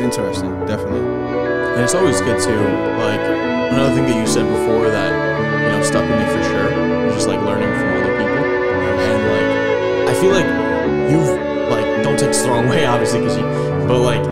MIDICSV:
0, 0, Header, 1, 7, 480
1, 0, Start_track
1, 0, Key_signature, 2, "minor"
1, 0, Tempo, 590551
1, 738, Time_signature, 3, 2, 24, 8
1, 738, Tempo, 559701
1, 4098, Tempo, 547445
1, 9858, Tempo, 575816
1, 12288, End_track
2, 0, Start_track
2, 0, Title_t, "Violin"
2, 0, Program_c, 0, 40
2, 0, Note_on_c, 0, 71, 50
2, 258, Note_off_c, 0, 71, 0
2, 748, Note_on_c, 0, 74, 58
2, 2151, Note_off_c, 0, 74, 0
2, 2177, Note_on_c, 0, 76, 61
2, 3585, Note_off_c, 0, 76, 0
2, 3625, Note_on_c, 0, 74, 71
2, 6485, Note_off_c, 0, 74, 0
2, 6514, Note_on_c, 0, 73, 84
2, 9340, Note_off_c, 0, 73, 0
2, 9381, Note_on_c, 0, 73, 78
2, 10779, Note_off_c, 0, 73, 0
2, 10806, Note_on_c, 0, 74, 54
2, 12056, Note_off_c, 0, 74, 0
2, 12288, End_track
3, 0, Start_track
3, 0, Title_t, "Marimba"
3, 0, Program_c, 1, 12
3, 742, Note_on_c, 1, 71, 58
3, 814, Note_off_c, 1, 71, 0
3, 982, Note_on_c, 1, 74, 41
3, 1054, Note_off_c, 1, 74, 0
3, 1101, Note_on_c, 1, 71, 60
3, 1173, Note_off_c, 1, 71, 0
3, 1218, Note_on_c, 1, 83, 44
3, 1291, Note_off_c, 1, 83, 0
3, 1339, Note_on_c, 1, 78, 38
3, 1412, Note_off_c, 1, 78, 0
3, 1454, Note_on_c, 1, 71, 54
3, 1529, Note_off_c, 1, 71, 0
3, 1580, Note_on_c, 1, 74, 40
3, 1653, Note_off_c, 1, 74, 0
3, 1695, Note_on_c, 1, 78, 43
3, 1769, Note_off_c, 1, 78, 0
3, 1818, Note_on_c, 1, 71, 50
3, 1891, Note_off_c, 1, 71, 0
3, 1943, Note_on_c, 1, 74, 42
3, 2014, Note_off_c, 1, 74, 0
3, 2057, Note_on_c, 1, 83, 44
3, 2130, Note_off_c, 1, 83, 0
3, 2175, Note_on_c, 1, 69, 56
3, 2248, Note_off_c, 1, 69, 0
3, 2415, Note_on_c, 1, 73, 41
3, 2488, Note_off_c, 1, 73, 0
3, 2542, Note_on_c, 1, 69, 62
3, 2613, Note_off_c, 1, 69, 0
3, 2664, Note_on_c, 1, 81, 45
3, 2735, Note_off_c, 1, 81, 0
3, 2784, Note_on_c, 1, 76, 46
3, 2855, Note_off_c, 1, 76, 0
3, 2895, Note_on_c, 1, 69, 65
3, 2969, Note_off_c, 1, 69, 0
3, 3024, Note_on_c, 1, 73, 42
3, 3095, Note_off_c, 1, 73, 0
3, 3140, Note_on_c, 1, 76, 48
3, 3213, Note_off_c, 1, 76, 0
3, 3257, Note_on_c, 1, 69, 56
3, 3330, Note_off_c, 1, 69, 0
3, 3389, Note_on_c, 1, 73, 44
3, 3458, Note_off_c, 1, 73, 0
3, 3501, Note_on_c, 1, 81, 47
3, 3573, Note_off_c, 1, 81, 0
3, 3618, Note_on_c, 1, 62, 73
3, 3691, Note_off_c, 1, 62, 0
3, 3859, Note_on_c, 1, 66, 44
3, 3931, Note_off_c, 1, 66, 0
3, 3976, Note_on_c, 1, 62, 72
3, 4048, Note_off_c, 1, 62, 0
3, 4095, Note_on_c, 1, 73, 49
3, 4168, Note_off_c, 1, 73, 0
3, 4227, Note_on_c, 1, 69, 49
3, 4297, Note_off_c, 1, 69, 0
3, 4340, Note_on_c, 1, 62, 70
3, 4412, Note_off_c, 1, 62, 0
3, 4463, Note_on_c, 1, 66, 47
3, 4534, Note_off_c, 1, 66, 0
3, 4583, Note_on_c, 1, 69, 54
3, 4654, Note_off_c, 1, 69, 0
3, 4703, Note_on_c, 1, 62, 66
3, 4775, Note_off_c, 1, 62, 0
3, 4821, Note_on_c, 1, 66, 52
3, 4893, Note_off_c, 1, 66, 0
3, 4943, Note_on_c, 1, 73, 48
3, 5016, Note_off_c, 1, 73, 0
3, 5058, Note_on_c, 1, 64, 69
3, 5133, Note_off_c, 1, 64, 0
3, 5303, Note_on_c, 1, 69, 54
3, 5377, Note_off_c, 1, 69, 0
3, 5422, Note_on_c, 1, 64, 86
3, 5496, Note_off_c, 1, 64, 0
3, 5548, Note_on_c, 1, 74, 55
3, 5621, Note_off_c, 1, 74, 0
3, 5673, Note_on_c, 1, 71, 50
3, 5744, Note_off_c, 1, 71, 0
3, 5786, Note_on_c, 1, 64, 77
3, 5860, Note_off_c, 1, 64, 0
3, 5914, Note_on_c, 1, 69, 57
3, 5986, Note_off_c, 1, 69, 0
3, 6027, Note_on_c, 1, 71, 61
3, 6102, Note_off_c, 1, 71, 0
3, 6150, Note_on_c, 1, 64, 68
3, 6224, Note_off_c, 1, 64, 0
3, 6273, Note_on_c, 1, 69, 56
3, 6347, Note_off_c, 1, 69, 0
3, 6398, Note_on_c, 1, 74, 58
3, 6470, Note_off_c, 1, 74, 0
3, 6512, Note_on_c, 1, 71, 81
3, 6586, Note_off_c, 1, 71, 0
3, 6756, Note_on_c, 1, 74, 50
3, 6829, Note_off_c, 1, 74, 0
3, 6875, Note_on_c, 1, 71, 93
3, 6948, Note_off_c, 1, 71, 0
3, 6992, Note_on_c, 1, 83, 63
3, 7066, Note_off_c, 1, 83, 0
3, 7115, Note_on_c, 1, 78, 53
3, 7187, Note_off_c, 1, 78, 0
3, 7234, Note_on_c, 1, 71, 86
3, 7307, Note_off_c, 1, 71, 0
3, 7351, Note_on_c, 1, 74, 58
3, 7424, Note_off_c, 1, 74, 0
3, 7468, Note_on_c, 1, 78, 60
3, 7542, Note_off_c, 1, 78, 0
3, 7584, Note_on_c, 1, 71, 76
3, 7659, Note_off_c, 1, 71, 0
3, 7704, Note_on_c, 1, 74, 52
3, 7778, Note_off_c, 1, 74, 0
3, 7824, Note_on_c, 1, 83, 60
3, 7898, Note_off_c, 1, 83, 0
3, 7941, Note_on_c, 1, 69, 81
3, 8016, Note_off_c, 1, 69, 0
3, 8182, Note_on_c, 1, 73, 49
3, 8255, Note_off_c, 1, 73, 0
3, 8306, Note_on_c, 1, 69, 80
3, 8378, Note_off_c, 1, 69, 0
3, 8420, Note_on_c, 1, 81, 56
3, 8494, Note_off_c, 1, 81, 0
3, 8538, Note_on_c, 1, 76, 48
3, 8611, Note_off_c, 1, 76, 0
3, 8653, Note_on_c, 1, 69, 89
3, 8727, Note_off_c, 1, 69, 0
3, 8892, Note_on_c, 1, 76, 57
3, 8966, Note_off_c, 1, 76, 0
3, 9009, Note_on_c, 1, 69, 71
3, 9084, Note_off_c, 1, 69, 0
3, 9131, Note_on_c, 1, 73, 55
3, 9205, Note_off_c, 1, 73, 0
3, 9251, Note_on_c, 1, 81, 53
3, 9324, Note_off_c, 1, 81, 0
3, 9368, Note_on_c, 1, 62, 78
3, 9442, Note_off_c, 1, 62, 0
3, 9610, Note_on_c, 1, 66, 54
3, 9684, Note_off_c, 1, 66, 0
3, 9732, Note_on_c, 1, 62, 80
3, 9807, Note_off_c, 1, 62, 0
3, 9861, Note_on_c, 1, 73, 53
3, 9930, Note_off_c, 1, 73, 0
3, 9972, Note_on_c, 1, 69, 48
3, 10044, Note_off_c, 1, 69, 0
3, 10095, Note_on_c, 1, 62, 75
3, 10165, Note_off_c, 1, 62, 0
3, 10209, Note_on_c, 1, 66, 46
3, 10280, Note_off_c, 1, 66, 0
3, 10333, Note_on_c, 1, 69, 47
3, 10403, Note_off_c, 1, 69, 0
3, 10451, Note_on_c, 1, 62, 59
3, 10522, Note_off_c, 1, 62, 0
3, 10573, Note_on_c, 1, 66, 45
3, 10644, Note_off_c, 1, 66, 0
3, 10696, Note_on_c, 1, 73, 45
3, 10766, Note_off_c, 1, 73, 0
3, 10817, Note_on_c, 1, 71, 63
3, 10888, Note_off_c, 1, 71, 0
3, 11058, Note_on_c, 1, 74, 39
3, 11130, Note_off_c, 1, 74, 0
3, 11179, Note_on_c, 1, 71, 66
3, 11251, Note_off_c, 1, 71, 0
3, 11304, Note_on_c, 1, 81, 44
3, 11375, Note_off_c, 1, 81, 0
3, 11429, Note_on_c, 1, 78, 39
3, 11499, Note_off_c, 1, 78, 0
3, 11548, Note_on_c, 1, 71, 63
3, 11618, Note_off_c, 1, 71, 0
3, 11671, Note_on_c, 1, 74, 38
3, 11740, Note_off_c, 1, 74, 0
3, 11791, Note_on_c, 1, 78, 45
3, 11860, Note_off_c, 1, 78, 0
3, 11909, Note_on_c, 1, 71, 49
3, 11979, Note_off_c, 1, 71, 0
3, 12036, Note_on_c, 1, 74, 44
3, 12104, Note_off_c, 1, 74, 0
3, 12159, Note_on_c, 1, 81, 41
3, 12225, Note_off_c, 1, 81, 0
3, 12288, End_track
4, 0, Start_track
4, 0, Title_t, "Viola"
4, 0, Program_c, 2, 41
4, 739, Note_on_c, 2, 71, 57
4, 3587, Note_off_c, 2, 71, 0
4, 3621, Note_on_c, 2, 69, 66
4, 6483, Note_off_c, 2, 69, 0
4, 6514, Note_on_c, 2, 71, 76
4, 9340, Note_off_c, 2, 71, 0
4, 9383, Note_on_c, 2, 69, 70
4, 12060, Note_off_c, 2, 69, 0
4, 12288, End_track
5, 0, Start_track
5, 0, Title_t, "Ambient pad"
5, 0, Program_c, 3, 92
5, 0, Note_on_c, 3, 62, 45
5, 0, Note_on_c, 3, 66, 47
5, 0, Note_on_c, 3, 69, 54
5, 739, Note_off_c, 3, 62, 0
5, 742, Note_off_c, 3, 66, 0
5, 745, Note_off_c, 3, 69, 0
5, 752, Note_on_c, 3, 66, 49
5, 753, Note_on_c, 3, 71, 57
5, 756, Note_on_c, 3, 62, 52
5, 2153, Note_off_c, 3, 66, 0
5, 2155, Note_off_c, 3, 62, 0
5, 2212, Note_on_c, 3, 64, 51
5, 2217, Note_on_c, 3, 69, 53
5, 3594, Note_off_c, 3, 71, 0
5, 3635, Note_on_c, 3, 74, 51
5, 3637, Note_off_c, 3, 64, 0
5, 3639, Note_on_c, 3, 50, 57
5, 5070, Note_off_c, 3, 74, 0
5, 5077, Note_on_c, 3, 71, 52
5, 6502, Note_on_c, 3, 66, 58
5, 6508, Note_on_c, 3, 73, 56
5, 6527, Note_off_c, 3, 50, 0
5, 6537, Note_off_c, 3, 69, 0
5, 7943, Note_off_c, 3, 66, 0
5, 7952, Note_on_c, 3, 64, 58
5, 9370, Note_on_c, 3, 66, 56
5, 9376, Note_on_c, 3, 69, 65
5, 9377, Note_off_c, 3, 64, 0
5, 9384, Note_off_c, 3, 71, 0
5, 10805, Note_off_c, 3, 73, 0
5, 10817, Note_on_c, 3, 50, 58
5, 12248, Note_off_c, 3, 69, 0
5, 12249, Note_off_c, 3, 66, 0
5, 12251, Note_on_c, 3, 62, 57
5, 12258, Note_on_c, 3, 69, 58
5, 12259, Note_on_c, 3, 66, 57
5, 12264, Note_off_c, 3, 50, 0
5, 12288, Note_off_c, 3, 62, 0
5, 12288, Note_off_c, 3, 66, 0
5, 12288, Note_off_c, 3, 69, 0
5, 12288, End_track
6, 0, Start_track
6, 0, Title_t, "Grand piano"
6, 0, Program_c, 4, 0
6, 0, Control_c, 4, 64, 127
6, 0, Note_on_c, 4, 35, 41
6, 0, Note_on_c, 4, 62, 29
6, 0, Note_on_c, 4, 69, 36
6, 0, Note_on_c, 4, 71, 33
6, 28, Note_off_c, 4, 69, 0
6, 28, Note_on_c, 4, 69, 31
6, 95, Note_off_c, 4, 62, 0
6, 151, Note_off_c, 4, 71, 0
6, 151, Note_on_c, 4, 71, 32
6, 215, Note_off_c, 4, 69, 0
6, 268, Note_on_c, 4, 42, 33
6, 337, Note_off_c, 4, 71, 0
6, 390, Note_on_c, 4, 62, 34
6, 456, Note_off_c, 4, 42, 0
6, 498, Note_on_c, 4, 69, 36
6, 579, Note_off_c, 4, 62, 0
6, 631, Note_on_c, 4, 71, 33
6, 690, Note_off_c, 4, 69, 0
6, 711, Note_off_c, 4, 35, 0
6, 733, Note_on_c, 4, 35, 39
6, 744, Note_off_c, 4, 71, 0
6, 756, Control_c, 4, 64, 0
6, 857, Note_on_c, 4, 62, 42
6, 893, Control_c, 4, 64, 127
6, 988, Note_on_c, 4, 66, 37
6, 1052, Note_off_c, 4, 62, 0
6, 1098, Note_on_c, 4, 71, 39
6, 1177, Note_off_c, 4, 66, 0
6, 1342, Note_on_c, 4, 62, 34
6, 1467, Note_on_c, 4, 66, 39
6, 1485, Note_off_c, 4, 71, 0
6, 1534, Note_off_c, 4, 62, 0
6, 1580, Note_on_c, 4, 71, 37
6, 1657, Note_off_c, 4, 66, 0
6, 1700, Note_on_c, 4, 42, 38
6, 1773, Note_off_c, 4, 71, 0
6, 1828, Note_on_c, 4, 62, 39
6, 1893, Note_off_c, 4, 42, 0
6, 1941, Note_on_c, 4, 66, 40
6, 2016, Note_off_c, 4, 62, 0
6, 2056, Note_on_c, 4, 71, 41
6, 2132, Note_off_c, 4, 66, 0
6, 2143, Note_off_c, 4, 35, 0
6, 2177, Note_on_c, 4, 33, 46
6, 2178, Note_off_c, 4, 71, 0
6, 2196, Control_c, 4, 64, 0
6, 2293, Note_on_c, 4, 64, 41
6, 2360, Control_c, 4, 64, 127
6, 2411, Note_on_c, 4, 69, 39
6, 2487, Note_off_c, 4, 64, 0
6, 2546, Note_on_c, 4, 71, 37
6, 2606, Note_off_c, 4, 69, 0
6, 2782, Note_on_c, 4, 64, 43
6, 2909, Note_on_c, 4, 69, 42
6, 2929, Note_off_c, 4, 71, 0
6, 2974, Note_off_c, 4, 64, 0
6, 3034, Note_on_c, 4, 71, 43
6, 3097, Note_off_c, 4, 69, 0
6, 3137, Note_on_c, 4, 40, 39
6, 3220, Note_off_c, 4, 71, 0
6, 3262, Note_on_c, 4, 64, 44
6, 3331, Note_off_c, 4, 40, 0
6, 3372, Note_on_c, 4, 69, 48
6, 3454, Note_off_c, 4, 64, 0
6, 3485, Note_on_c, 4, 71, 42
6, 3568, Note_off_c, 4, 69, 0
6, 3585, Note_off_c, 4, 33, 0
6, 3611, Note_on_c, 4, 38, 52
6, 3613, Note_off_c, 4, 71, 0
6, 3636, Control_c, 4, 64, 0
6, 3731, Note_on_c, 4, 62, 44
6, 3761, Control_c, 4, 64, 127
6, 3850, Note_on_c, 4, 69, 49
6, 3927, Note_off_c, 4, 62, 0
6, 3963, Note_on_c, 4, 74, 42
6, 4045, Note_off_c, 4, 69, 0
6, 4215, Note_on_c, 4, 62, 44
6, 4336, Note_on_c, 4, 69, 47
6, 4355, Note_off_c, 4, 74, 0
6, 4409, Note_off_c, 4, 62, 0
6, 4470, Note_on_c, 4, 73, 49
6, 4530, Note_off_c, 4, 69, 0
6, 4588, Note_on_c, 4, 45, 48
6, 4657, Note_off_c, 4, 73, 0
6, 4715, Note_on_c, 4, 62, 45
6, 4776, Note_off_c, 4, 45, 0
6, 4838, Note_on_c, 4, 69, 50
6, 4901, Note_off_c, 4, 62, 0
6, 4959, Note_on_c, 4, 73, 51
6, 5023, Note_off_c, 4, 38, 0
6, 5024, Note_off_c, 4, 69, 0
6, 5069, Note_on_c, 4, 40, 57
6, 5072, Note_off_c, 4, 73, 0
6, 5079, Control_c, 4, 64, 0
6, 5199, Note_on_c, 4, 62, 49
6, 5234, Control_c, 4, 64, 127
6, 5319, Note_on_c, 4, 69, 46
6, 5387, Note_off_c, 4, 62, 0
6, 5439, Note_on_c, 4, 71, 45
6, 5507, Note_off_c, 4, 69, 0
6, 5677, Note_on_c, 4, 62, 50
6, 5795, Note_on_c, 4, 69, 47
6, 5821, Note_off_c, 4, 71, 0
6, 5867, Note_off_c, 4, 62, 0
6, 5925, Note_on_c, 4, 71, 52
6, 5987, Note_off_c, 4, 69, 0
6, 6052, Note_on_c, 4, 47, 58
6, 6112, Note_off_c, 4, 71, 0
6, 6170, Note_on_c, 4, 62, 49
6, 6237, Note_off_c, 4, 47, 0
6, 6292, Note_on_c, 4, 69, 59
6, 6357, Note_off_c, 4, 62, 0
6, 6415, Note_on_c, 4, 71, 55
6, 6478, Note_off_c, 4, 69, 0
6, 6486, Note_off_c, 4, 40, 0
6, 6527, Note_off_c, 4, 71, 0
6, 6535, Control_c, 4, 64, 0
6, 6547, Note_on_c, 4, 35, 63
6, 6656, Note_on_c, 4, 61, 56
6, 6671, Control_c, 4, 64, 127
6, 6779, Note_on_c, 4, 66, 56
6, 6839, Note_off_c, 4, 61, 0
6, 6911, Note_on_c, 4, 71, 54
6, 6960, Note_off_c, 4, 66, 0
6, 7133, Note_on_c, 4, 61, 53
6, 7252, Note_on_c, 4, 66, 54
6, 7277, Note_off_c, 4, 71, 0
6, 7316, Note_off_c, 4, 61, 0
6, 7363, Note_on_c, 4, 71, 54
6, 7435, Note_off_c, 4, 66, 0
6, 7499, Note_on_c, 4, 42, 53
6, 7550, Note_off_c, 4, 71, 0
6, 7616, Note_on_c, 4, 61, 52
6, 7678, Note_off_c, 4, 42, 0
6, 7731, Note_on_c, 4, 66, 58
6, 7795, Note_off_c, 4, 61, 0
6, 7851, Note_on_c, 4, 71, 59
6, 7912, Note_off_c, 4, 66, 0
6, 7931, Note_off_c, 4, 35, 0
6, 7960, Note_off_c, 4, 71, 0
6, 7969, Control_c, 4, 64, 0
6, 7983, Note_on_c, 4, 33, 65
6, 8087, Control_c, 4, 64, 127
6, 8102, Note_on_c, 4, 61, 58
6, 8209, Note_on_c, 4, 69, 57
6, 8277, Note_off_c, 4, 61, 0
6, 8345, Note_on_c, 4, 71, 50
6, 8389, Note_off_c, 4, 69, 0
6, 8568, Note_on_c, 4, 61, 46
6, 8692, Note_on_c, 4, 69, 57
6, 8706, Note_off_c, 4, 71, 0
6, 8746, Note_off_c, 4, 61, 0
6, 8801, Note_on_c, 4, 71, 58
6, 8867, Note_off_c, 4, 69, 0
6, 8908, Note_on_c, 4, 40, 51
6, 8981, Note_off_c, 4, 71, 0
6, 9022, Note_on_c, 4, 61, 53
6, 9094, Note_off_c, 4, 40, 0
6, 9151, Note_on_c, 4, 69, 57
6, 9211, Note_off_c, 4, 61, 0
6, 9264, Note_on_c, 4, 71, 55
6, 9336, Note_off_c, 4, 69, 0
6, 9358, Note_off_c, 4, 33, 0
6, 9380, Note_off_c, 4, 71, 0
6, 9386, Note_on_c, 4, 38, 56
6, 9394, Control_c, 4, 64, 0
6, 9507, Note_on_c, 4, 62, 51
6, 9550, Control_c, 4, 64, 127
6, 9629, Note_on_c, 4, 69, 49
6, 9695, Note_off_c, 4, 62, 0
6, 9751, Note_on_c, 4, 73, 49
6, 9817, Note_off_c, 4, 69, 0
6, 9978, Note_on_c, 4, 62, 39
6, 10094, Note_on_c, 4, 69, 43
6, 10123, Note_off_c, 4, 73, 0
6, 10164, Note_off_c, 4, 62, 0
6, 10212, Note_on_c, 4, 73, 45
6, 10282, Note_off_c, 4, 69, 0
6, 10329, Note_on_c, 4, 45, 44
6, 10401, Note_off_c, 4, 73, 0
6, 10448, Note_on_c, 4, 62, 45
6, 10520, Note_off_c, 4, 45, 0
6, 10563, Note_on_c, 4, 69, 44
6, 10640, Note_off_c, 4, 62, 0
6, 10695, Note_on_c, 4, 73, 40
6, 10759, Note_off_c, 4, 69, 0
6, 10781, Note_off_c, 4, 38, 0
6, 10807, Note_on_c, 4, 35, 47
6, 10813, Note_off_c, 4, 73, 0
6, 10826, Control_c, 4, 64, 0
6, 10929, Note_on_c, 4, 62, 40
6, 10960, Control_c, 4, 64, 127
6, 11048, Note_on_c, 4, 69, 42
6, 11126, Note_off_c, 4, 62, 0
6, 11183, Note_on_c, 4, 71, 38
6, 11246, Note_off_c, 4, 69, 0
6, 11425, Note_on_c, 4, 62, 37
6, 11537, Note_on_c, 4, 69, 39
6, 11567, Note_off_c, 4, 71, 0
6, 11615, Note_off_c, 4, 62, 0
6, 11660, Note_on_c, 4, 71, 43
6, 11731, Note_off_c, 4, 69, 0
6, 11785, Note_on_c, 4, 42, 36
6, 11853, Note_off_c, 4, 71, 0
6, 11912, Note_on_c, 4, 62, 41
6, 11976, Note_off_c, 4, 42, 0
6, 12031, Note_on_c, 4, 69, 38
6, 12100, Note_off_c, 4, 62, 0
6, 12155, Note_on_c, 4, 71, 42
6, 12218, Note_off_c, 4, 69, 0
6, 12225, Note_off_c, 4, 35, 0
6, 12267, Note_off_c, 4, 71, 0
6, 12276, Control_c, 4, 64, 0
6, 12288, End_track
7, 0, Start_track
7, 0, Title_t, "Cello"
7, 0, Program_c, 5, 42
7, 0, Note_on_c, 5, 66, 51
7, 476, Note_off_c, 5, 66, 0
7, 732, Note_on_c, 5, 66, 66
7, 1208, Note_on_c, 5, 64, 74
7, 1221, Note_off_c, 5, 66, 0
7, 1692, Note_on_c, 5, 62, 65
7, 1705, Note_off_c, 5, 64, 0
7, 2175, Note_off_c, 5, 62, 0
7, 2179, Note_on_c, 5, 61, 67
7, 2894, Note_on_c, 5, 59, 67
7, 2907, Note_off_c, 5, 61, 0
7, 3138, Note_off_c, 5, 59, 0
7, 3147, Note_on_c, 5, 59, 68
7, 3620, Note_on_c, 5, 66, 80
7, 3633, Note_off_c, 5, 59, 0
7, 4102, Note_on_c, 5, 64, 81
7, 4116, Note_off_c, 5, 66, 0
7, 4585, Note_on_c, 5, 62, 80
7, 4599, Note_off_c, 5, 64, 0
7, 5059, Note_on_c, 5, 61, 82
7, 5073, Note_off_c, 5, 62, 0
7, 5797, Note_on_c, 5, 59, 80
7, 5810, Note_off_c, 5, 61, 0
7, 6036, Note_off_c, 5, 59, 0
7, 6519, Note_on_c, 5, 62, 94
7, 7916, Note_off_c, 5, 62, 0
7, 7942, Note_on_c, 5, 69, 97
7, 8418, Note_on_c, 5, 66, 95
7, 8431, Note_off_c, 5, 69, 0
7, 8896, Note_on_c, 5, 64, 84
7, 8909, Note_off_c, 5, 66, 0
7, 9372, Note_on_c, 5, 66, 96
7, 9385, Note_off_c, 5, 64, 0
7, 9857, Note_on_c, 5, 62, 80
7, 9870, Note_off_c, 5, 66, 0
7, 10320, Note_on_c, 5, 61, 74
7, 10333, Note_off_c, 5, 62, 0
7, 10801, Note_off_c, 5, 61, 0
7, 10806, Note_on_c, 5, 61, 68
7, 11282, Note_on_c, 5, 59, 56
7, 11294, Note_off_c, 5, 61, 0
7, 11772, Note_off_c, 5, 59, 0
7, 12288, End_track
0, 0, End_of_file